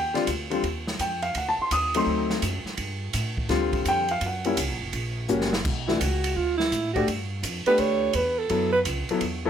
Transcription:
0.00 0.26 D#2 medium
0.00 0.15 G5 loud
0.14 0.26 D3 medium
0.14 0.26 G3 medium
0.14 0.26 C4 medium
0.14 0.26 F4 medium
0.14 0.23 D5 medium
0.14 snare soft
0.14 ride soft
0.27 0.62 D2 medium
0.27 kick soft
0.27 hi-hat pedal medium
0.27 ride medium
0.50 0.62 D3 medium
0.50 0.62 G3 medium
0.50 0.62 C4 medium
0.50 0.63 F4 medium
0.50 ride soft
0.63 0.98 D#2 medium
0.63 kick soft
0.63 ride medium
0.87 snare medium
0.99 1.34 F2 medium
0.99 1.23 G5 medium
0.99 kick soft
0.99 hi-hat pedal soft
0.99 ride medium
1.22 1.35 F5 medium
1.22 ride soft
1.35 1.57 D2 medium
1.35 1.48 F#5 medium
1.35 kick soft
1.35 ride medium
1.49 1.59 A5 medium
1.58 1.72 C6 medium
1.58 muted upright bass stroke soft
1.71 2.06 D#2 medium
1.71 1.94 D#6 loud
1.71 kick soft
1.71 hi-hat pedal medium
1.71 ride medium
1.94 2.40 F#3 medium
1.94 2.40 A3 medium
1.94 2.41 C4 medium
1.94 2.41 D#4 medium
1.94 2.40 C6 medium
1.94 ride medium
2.06 2.41 D2 medium
2.06 kick soft
2.30 snare soft
2.42 2.64 F#2 loud
2.42 kick soft
2.42 hi-hat pedal medium
2.42 ride medium
2.64 muted upright bass stroke soft
2.64 snare soft
2.77 3.13 G2 medium
2.77 kick soft
2.77 ride medium
3.13 3.48 A2 medium
3.13 kick soft
3.13 hi-hat pedal medium
3.13 ride medium
3.37 kick medium
3.49 3.84 D2 medium
3.49 4.04 D3 medium
3.49 4.04 G3 medium
3.49 4.04 C4 medium
3.49 4.04 F4 medium
3.49 kick soft
3.49 snare soft
3.49 ride medium
3.73 kick medium
3.73 ride soft
3.85 4.20 F2 medium
3.85 4.10 G5 loud
3.85 kick soft
3.85 hi-hat pedal medium
3.85 ride medium
4.08 4.22 F5 medium
4.08 ride soft
4.21 4.56 F#2 medium
4.21 kick soft
4.21 ride medium
4.26 4.79 F#5 medium
4.44 4.56 G3 medium
4.44 4.56 A#3 medium
4.44 4.56 C#4 medium
4.44 4.56 E4 medium
4.44 ride medium
4.57 4.69 C#2 medium
4.57 kick soft
4.57 hi-hat pedal medium
4.57 ride medium
4.69 4.81 A#1 medium
4.81 4.92 F#1 medium
4.93 5.27 A#1 medium
4.93 kick soft
4.93 ride medium
5.28 5.63 F#1 medium
5.28 5.50 G3 medium
5.28 5.49 A#3 medium
5.28 5.50 C#4 medium
5.28 5.50 F#4 medium
5.28 hi-hat pedal medium
5.41 snare medium
5.53 snare medium
5.65 5.99 B1 medium
5.65 kick medium
5.65 crash medium
5.88 5.99 E3 medium
5.88 5.99 A3 medium
5.88 5.99 D4 medium
5.88 6.01 E4 medium
5.88 5.99 F#4 medium
5.88 snare soft
5.99 6.35 C#2 medium
5.99 6.38 F#4 medium
5.99 kick soft
5.99 hi-hat pedal soft
5.99 ride medium
6.24 ride medium
6.36 6.71 D2 medium
6.36 6.57 F4 medium
6.36 kick soft
6.58 6.91 E4 medium
6.58 snare medium
6.72 7.06 A2 medium
6.72 kick soft
6.72 hi-hat pedal medium
6.72 ride medium
6.93 7.06 A3 medium
6.93 7.06 D4 medium
6.93 7.06 F#4 medium
6.93 7.06 G4 medium
6.93 7.07 D5 medium
6.93 kick soft
6.93 ride soft
7.08 7.42 G2 medium
7.08 kick soft
7.08 ride medium
7.43 7.65 F2 medium
7.43 kick soft
7.43 hi-hat pedal medium
7.43 ride medium
7.66 8.12 A3 medium
7.66 8.12 D4 medium
7.66 8.12 G4 medium
7.66 7.81 B4 loud
7.66 8.12 B4 medium
7.66 muted upright bass stroke soft
7.66 ride soft
7.78 8.13 D2 medium
7.78 8.17 C#5 loud
7.78 kick soft
7.78 ride medium
8.13 8.49 E2 medium
8.13 8.40 B4 medium
8.13 kick soft
8.13 hi-hat pedal soft
8.13 ride medium
8.39 8.72 A4 medium
8.49 8.85 F#2 medium
8.49 8.71 F#3 medium
8.49 8.71 B3 medium
8.49 8.71 E4 medium
8.49 8.71 A4 medium
8.49 kick soft
8.49 ride medium
8.72 8.80 B4 medium
8.85 9.08 C#2 loud
8.85 kick soft
8.85 hi-hat pedal medium
8.85 ride medium
9.08 9.21 F#3 medium
9.08 9.21 B3 medium
9.08 9.21 E4 medium
9.08 9.21 A4 medium
9.08 muted upright bass stroke soft
9.08 ride medium
9.21 9.49 E2 medium
9.21 kick soft
9.21 ride medium
9.45 9.49 F#3 medium
9.45 9.49 B3 medium
9.45 9.49 E4 medium

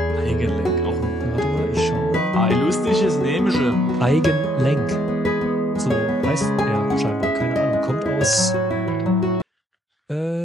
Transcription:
0.00 2.09 E2 soft
0.00 0.61 G#4 medium
0.10 0.83 A3 soft
0.28 0.65 E3 soft
0.47 1.19 C#4 soft
0.65 1.01 E3 soft
0.65 1.36 F#4 medium
0.84 1.56 A3 soft
1.02 1.76 E3 soft
1.20 1.94 C#4 soft
1.38 1.75 G#4 medium
1.57 2.13 A3 soft
1.77 2.13 E3 soft
1.77 2.12 A4 medium
1.95 2.13 C#4 soft
2.14 4.19 D#3 soft
2.14 2.47 B4 medium
2.33 2.86 F#3 soft
2.50 3.19 F#4 soft
2.50 2.83 G#4 medium
2.69 3.02 B3 soft
2.87 3.71 F#3 soft
2.87 3.52 A4 medium
3.04 3.37 B3 soft
3.21 3.88 F#4 soft
3.39 4.06 B3 soft
3.54 4.21 B4 medium
3.72 4.24 F#3 soft
3.89 4.23 F#4 soft
4.07 4.23 B3 soft
4.24 6.21 E3 medium
4.24 5.20 C#5 medium
4.43 4.89 G#3 soft
4.61 5.25 G#4 soft
4.77 5.07 B3 soft
4.91 5.74 G#3 soft
5.08 5.40 B3 soft
5.25 5.90 G#4 soft
5.25 5.56 B4 medium
5.41 6.07 B3 soft
5.75 6.25 G#3 soft
5.90 6.08 G#4 soft
5.90 6.23 C#5 medium
6.09 6.25 B3 soft
6.23 7.07 C#3 medium
6.23 6.56 B4 medium
6.41 7.07 G#3 soft
6.58 7.23 G#4 soft
6.58 6.74 G#5 medium
6.75 7.39 E4 soft
6.90 7.89 C#4 soft
6.90 7.22 F#5 medium
7.08 7.72 G#3 soft
7.23 7.88 G#4 soft
7.23 7.55 E5 medium
7.40 8.04 E4 soft
7.56 8.18 D#5 medium
7.73 8.21 G#3 soft
7.89 8.21 G#4 soft
8.06 8.21 E4 soft
8.21 9.42 A2 medium
8.21 9.42 C#5 medium
8.37 8.87 F#3 soft
8.54 9.21 F#4 soft
8.71 9.39 E4 soft
8.88 9.05 E3 soft
9.06 9.42 F#3 soft
9.22 9.42 F#4 soft

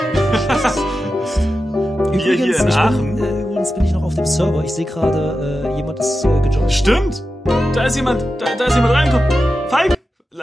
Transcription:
0.00 0.14 D#4 medium
0.00 0.15 D#4 medium
0.00 0.15 G4 medium
0.00 0.15 A#4 medium
0.00 0.15 C5 medium
0.00 0.17 C5 medium
0.14 0.93 G1 medium
0.14 0.75 F4 medium
0.14 0.50 F4 medium
0.14 0.74 G4 medium
0.14 0.75 D5 medium
0.14 0.54 D5 medium
0.54 0.76 D#4 medium
0.54 0.76 C5 medium
0.75 1.94 D4 soft
0.75 1.12 F4 medium
0.75 1.12 G4 medium
0.75 1.12 B4 medium
0.75 1.94 B4 medium
0.75 1.11 D5 medium
1.12 1.75 F4 soft
1.12 1.74 G4 medium
1.12 1.73 D5 medium
1.36 2.15 D2 medium
1.74 1.97 F4 soft
1.74 1.97 G4 medium
1.74 1.98 D5 medium
1.98 2.59 F4 medium
1.98 2.58 G4 medium
1.98 2.59 B4 medium
1.98 2.59 D5 medium
2.58 3.37 G#1 medium
2.58 3.20 F4 medium
2.58 3.20 G#4 medium
2.58 3.20 C5 medium
2.58 3.22 D#5 medium
3.20 3.57 F4 medium
3.20 3.56 G#4 medium
3.20 3.57 C5 medium
3.20 3.55 D#5 medium
3.56 4.18 F4 soft
3.56 4.17 G#4 medium
3.56 4.17 D#5 medium
3.80 4.59 D#2 loud
4.18 4.40 F4 soft
4.18 4.41 G#4 medium
4.18 4.41 D#5 medium
4.41 5.02 F4 medium
4.41 5.01 G#4 medium
4.41 5.01 C5 medium
4.41 5.02 D#5 medium
5.02 5.81 G1 medium
5.02 5.62 C4 medium
5.02 5.63 G4 medium
5.02 5.61 C5 medium
5.02 5.63 D#5 loud
5.62 6.00 C4 medium
5.62 6.00 G4 medium
5.62 5.99 C5 medium
5.62 5.99 D#5 medium
6.00 6.23 C4 soft
6.00 6.22 G4 medium
6.00 6.24 D#5 medium
6.23 7.03 G1 medium
6.23 6.61 D4 medium
6.23 6.60 F4 medium
6.23 6.60 G4 medium
6.23 6.59 B4 medium
6.60 6.84 D4 soft
6.60 6.85 F4 soft
6.60 6.84 B4 medium
6.84 7.46 D4 medium
6.84 7.46 F4 medium
6.84 7.45 G4 medium
6.84 7.46 B4 medium
7.45 8.25 F1 medium
7.45 8.05 D#4 medium
7.45 8.41 D#4 medium
7.45 8.07 F4 medium
7.45 8.06 G#4 medium
7.45 8.08 C5 medium
7.50 8.21 C5 medium
8.06 8.43 D#4 medium
8.06 8.42 F4 medium
8.06 8.43 G#4 medium
8.06 8.41 C5 medium
8.21 8.46 A#4 medium
8.43 9.04 D#4 soft
8.43 9.04 F4 medium
8.43 8.52 A#4 medium
8.43 9.03 C5 medium
8.43 8.52 G5 medium
8.67 9.46 C2 medium
8.67 9.03 G#4 medium
8.67 9.05 F5 medium
9.03 9.27 D#4 soft
9.03 9.28 F4 soft
9.03 9.27 G4 medium
9.03 9.27 C5 soft
9.03 9.30 D#5 medium
9.28 9.88 D#4 medium
9.28 9.89 F4 medium
9.28 9.86 F4 medium
9.28 9.88 G#4 medium
9.28 9.89 C5 medium
9.28 9.78 D5 medium
9.78 9.91 C5 medium
9.88 9.95 D2 medium
9.88 9.95 D4 medium
9.88 9.95 F4 medium
9.88 9.95 G#4 medium
9.88 9.95 C5 medium

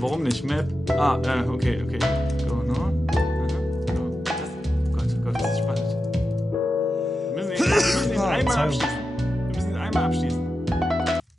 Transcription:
0.00 0.13 G#1 medium
0.00 0.84 C#3 medium
0.00 0.84 E3 medium
0.00 0.84 F#3 medium
0.00 0.84 A3 medium
0.00 0.82 C#4 medium
0.00 0.83 E4 medium
0.00 0.84 E4 medium
0.00 0.84 G#4 medium
0.00 0.85 A4 medium
0.00 0.89 F#5 medium
0.13 0.46 F#1 loud
0.13 closed hi-hat soft
0.48 0.84 F1 medium
0.48 closed hi-hat soft
0.86 1.59 E1 loud
0.86 3.11 B2 medium
0.86 1.99 D3 medium
0.86 1.99 G3 medium
0.86 5.36 B3 medium
0.86 1.99 D4 medium
0.86 3.11 E4 medium
0.86 2.00 F#4 medium
0.86 2.01 G4 medium
0.86 2.01 B4 medium
0.86 2.01 E5 loud
0.86 closed hi-hat medium
1.24 closed hi-hat medium
1.62 2.03 E1 medium
1.62 kick loud
1.62 closed hi-hat medium
1.99 2.72 C#2 loud
1.99 3.13 C#3 medium
1.99 3.13 G#3 medium
1.99 3.13 C#4 medium
1.99 2.07 D4 soft
1.99 3.14 G#4 medium
1.99 3.14 B4 medium
1.99 3.08 E5 loud
1.99 clap loud
1.99 closed hi-hat medium
2.07 3.10 E4 medium
2.39 closed hi-hat medium
2.74 3.10 D#2 medium
2.74 kick medium
2.74 closed hi-hat soft
3.09 5.35 E4 medium
3.09 3.14 G#5 medium
3.13 3.89 D2 loud
3.13 5.38 D3 medium
3.13 5.38 F#3 medium
3.13 6.50 A3 medium
3.13 5.36 F#4 medium
3.13 5.38 F#4 medium
3.13 5.37 A4 medium
3.13 4.24 A5 loud
3.13 kick loud
3.13 closed hi-hat medium
3.17 5.37 B4 medium
3.49 closed hi-hat medium
3.87 4.60 E2 medium
3.87 kick medium
3.87 closed hi-hat medium
4.25 clap loud
4.25 closed hi-hat medium
4.30 5.35 G#5 loud
4.64 4.98 D2 medium
4.64 closed hi-hat medium
4.99 5.36 A#1 medium
4.99 closed hi-hat soft
5.35 6.51 G#3 medium
5.35 6.51 E4 medium
5.35 5.41 G5 medium
5.39 6.11 A1 loud
5.39 7.64 C#3 medium
5.39 7.64 E3 medium
5.39 7.64 E4 medium
5.39 6.52 G#4 medium
5.39 6.53 B4 medium
5.39 6.53 C#5 medium
5.39 closed hi-hat medium
5.44 7.27 G#5 medium
5.76 closed hi-hat medium
6.14 6.49 A1 medium
6.14 kick medium
6.14 closed hi-hat medium
6.52 7.65 A#3 medium
6.52 7.66 E4 medium
6.52 7.66 G#4 medium
6.52 7.67 A#4 medium
6.52 7.67 C#5 medium
7.64 8.42 B1 loud
7.64 9.92 B2 medium
7.64 9.91 B3 medium
7.64 9.87 D4 medium
7.64 9.89 F#4 medium
7.64 9.91 F#4 medium
7.64 kick loud
7.64 closed hi-hat medium
7.68 9.91 A3 medium
7.68 11.20 D4 medium
7.68 9.90 A4 medium
7.68 7.74 C5 medium
7.72 8.46 A5 loud
7.76 9.94 C#5 medium
8.03 8.79 A3 medium
8.03 closed hi-hat medium
8.41 9.13 C#2 medium
8.41 9.18 D4 medium
8.41 kick medium
8.41 closed hi-hat medium
8.47 8.79 B5 loud
8.80 10.01 A3 medium
8.80 9.95 A5 loud
8.80 clap loud
8.80 closed hi-hat medium
9.18 9.51 B1 loud
9.18 10.68 D4 medium
9.18 closed hi-hat soft
9.54 9.90 F2 loud
9.54 10.00 F#4 medium
9.54 closed hi-hat soft
9.91 10.65 E2 loud
9.91 11.20 E3 medium
9.91 11.20 G#3 medium
9.91 11.20 B3 medium
9.91 11.20 D4 medium
9.91 11.20 F#4 medium
9.91 11.20 G#4 medium
9.91 closed hi-hat medium
9.95 11.20 E4 medium
9.95 11.20 B4 medium
9.95 10.71 F#5 loud
10.30 11.06 B3 medium
10.30 closed hi-hat medium
10.67 11.20 E2 medium
10.67 11.20 D4 medium
10.67 kick medium
10.67 closed hi-hat medium
10.72 10.80 G#5 medium
10.82 10.89 F#5 medium
10.90 10.98 E5 medium
11.00 11.07 F#5 medium
11.06 11.20 B3 medium
11.06 11.20 E5 medium
11.06 clap loud
11.06 closed hi-hat medium

